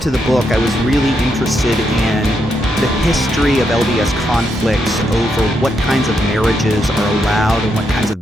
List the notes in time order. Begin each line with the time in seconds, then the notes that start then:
0.14 D1 D2 A2, kick, ride
0.27 D1 D2 A2
0.40 D1 D2 A2, ride
0.53 E1 E2 B2 E3, kick
0.67 snare, ride
0.79 D1 D2 A2
0.93 D1 D2 A2 D3, kick, ride
1.18 F1 F2 C3, kick, ride
1.32 D1 D2 A2
1.45 D1 D2 A2, ride
1.58 D1 D2 A2 D3, kick
1.72 snare, ride
1.98 F1 F2 C3, kick, ride
2.11 D1 D2 A2
2.24 G1 G2 D3, kick, ride
2.37 D1 D2 A2
2.50 D1 D2 A2, ride
2.62 D1 D2 A2 D3, kick
2.77 snare, ride
3.03 E1 E2 B2, kick, ride
3.16 C2 C3 G3
3.28 D1 D2 A2, ride
3.41 F1 F2 C3, kick
3.55 E1 E2 B2 E3, ride
3.81 F1 F2 C3 F3, snare, ride
4.07 E1 E2 B2 E3, kick, ride
4.34 D1 D2 A2, kick, crash
4.47 D1 D2 A2
4.60 D1 D2 A2, ride
4.73 E1 E2 B2 E3, kick
4.86 snare, ride
5.01 D1 D2 A2
5.12 D1 D2 A2 D3, kick, ride
5.38 F1 F2 C3, kick, ride
5.53 D1 D2 A2
5.65 D1 D2 A2, ride
5.78 D1 D2 A2 D3, kick
5.90 snare, ride
6.18 F1 F2 C3, kick, ride
6.32 D1 D2 A2
6.44 G1 G2 D3, kick, ride
6.58 D1 D2 A2
6.70 D1 D2 A2, ride
6.84 D1 D2 A2 D3, kick
6.97 snare, ride
7.23 A1 A2 E3, kick, ride
7.37 D1 D2 A2
7.49 D1 D2 A2, kick, ride
7.63 D1 D2 A2
7.75 D1 D2 A2, ride
7.89 E1 E2 B2, kick
8.03 snare, ride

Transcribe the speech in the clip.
to the book, I was really interested in the history of LDS conflicts over what kinds of marriages are allowed and what kinds of